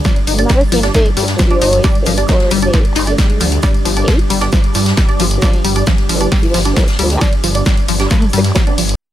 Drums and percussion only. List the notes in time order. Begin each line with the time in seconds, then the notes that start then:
0.05 kick, snare, closed hi-hat, ride, tambourine, shaker
0.16 ride, tambourine
0.27 open hi-hat, ride, tambourine, shaker
0.39 closed hi-hat, ride, tambourine
0.49 kick, snare, closed hi-hat, ride, tambourine, shaker
0.61 ride, tambourine
0.72 open hi-hat, ride, tambourine, shaker
0.83 snare, closed hi-hat, ride, tambourine
0.94 kick, snare, closed hi-hat, ride, tambourine, shaker
1.06 ride, tambourine
1.17 open hi-hat, ride, tambourine, shaker
1.28 snare, closed hi-hat, ride, tambourine
1.39 kick, snare, closed hi-hat, ride, tambourine, shaker
1.50 ride, tambourine
1.61 open hi-hat, ride, tambourine, shaker
1.73 closed hi-hat, ride, tambourine
1.84 kick, snare, closed hi-hat, ride, tambourine, shaker
1.95 ride, tambourine
2.06 open hi-hat, ride, tambourine, shaker
2.18 closed hi-hat, ride, tambourine
2.28 kick, snare, closed hi-hat, ride, tambourine, shaker
2.39 snare, ride, tambourine
2.51 open hi-hat, ride, tambourine, shaker
2.62 closed hi-hat, ride, tambourine
2.74 kick, snare, closed hi-hat, ride, tambourine, shaker
2.85 ride, tambourine
2.95 snare, open hi-hat, ride, tambourine, shaker
3.07 closed hi-hat, ride, tambourine
3.18 kick, snare, closed hi-hat, ride, tambourine, shaker
3.30 ride, tambourine
3.40 open hi-hat, ride, tambourine, shaker
3.52 closed hi-hat, ride, tambourine
3.63 kick, snare, closed hi-hat, ride, tambourine, shaker
3.74 ride, tambourine
3.85 open hi-hat, ride, tambourine, shaker
3.97 closed hi-hat, ride, tambourine
4.08 kick, snare, closed hi-hat, ride, tambourine, shaker
4.19 ride, tambourine
4.30 open hi-hat, ride, tambourine, shaker
4.41 snare, closed hi-hat, ride, tambourine
4.52 kick, snare, closed hi-hat, ride, tambourine, shaker
4.64 ride, tambourine
4.74 open hi-hat, ride, tambourine, shaker
4.86 snare, closed hi-hat, ride, tambourine
4.97 kick, snare, closed hi-hat, ride, tambourine, shaker
5.09 ride, tambourine
5.20 open hi-hat, ride, tambourine, shaker
5.31 closed hi-hat, ride, tambourine
5.42 kick, snare, closed hi-hat, ride, tambourine, shaker
5.53 ride, tambourine
5.65 open hi-hat, ride, tambourine, shaker
5.76 closed hi-hat, ride, tambourine
5.87 kick, snare, closed hi-hat, ride, tambourine, shaker
5.97 snare, ride, tambourine
6.09 open hi-hat, ride, tambourine, shaker
6.21 closed hi-hat, ride, tambourine
6.31 kick, snare, closed hi-hat, open hi-hat, ride, tambourine
6.43 ride, tambourine
6.54 snare, open hi-hat, ride, tambourine, shaker
6.65 snare, closed hi-hat, ride, tambourine
6.76 kick, snare, closed hi-hat, ride, tambourine, shaker
6.87 snare, ride, tambourine, shaker
6.99 open hi-hat, ride, tambourine, shaker
7.10 closed hi-hat, ride, tambourine
7.21 kick, snare, closed hi-hat, ride, tambourine, shaker
7.33 ride, tambourine
7.44 open hi-hat, ride, tambourine, shaker
7.55 closed hi-hat, ride, tambourine
7.66 kick, snare, closed hi-hat, ride, tambourine, shaker
7.77 ride, tambourine
7.88 open hi-hat, ride, tambourine, shaker
8.00 snare, closed hi-hat, ride, tambourine
8.11 kick, snare, closed hi-hat, ride, tambourine, shaker
8.22 ride, tambourine
8.33 open hi-hat, ride, tambourine, shaker
8.44 snare, closed hi-hat, ride, tambourine
8.55 kick, snare, closed hi-hat, ride, tambourine, shaker
8.67 ride, tambourine
8.78 open hi-hat, ride, tambourine, shaker
8.89 closed hi-hat, ride, tambourine